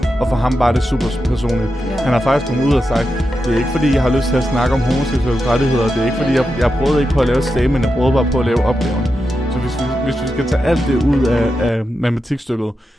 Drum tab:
HH |x-----------x-----x-----x-----x-----x-----------|x-----------x-----x-----x-----x-----x-----------|x-----------x-----x-----x-----x-----x-----------|x-----------x-----x-----x-----x-x-x-x-x-x-------|
SD |------------------------o-----------------------|------------------------o--------r-----r--------|------------------------o-----------------------|------------------------o--------r-----r--------|
BD |o-----------------o-----------o-----------------|------------------o-----------o-----------------|o-----------------o-----------o-----------------|------------------o-----------o-----------o-----|

HH |x-----------x-----x-----x-----x-----x-----------|x-----------x-----x-----x-----x-----x-----------|
SD |------------------------o-----------------------|------------------------o--------r-----r--------|
BD |o-----------------o-----------o-----------------|------------------o-----------o-----------------|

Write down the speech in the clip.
og for ham var det super personligt. Ja. Han har faktisk kommet ud og sagt, det er ikke fordi, jeg har lyst til at snakke om homoseksuelle rettigheder, det er ikke fordi, Ja, jeg, ja. jeg prøvede ikke på at lave et statement, jeg prøvede bare på at lave opgaven. Mm. Så hvis vi, hvis vi skal tage alt det ud af, af matematikstykket,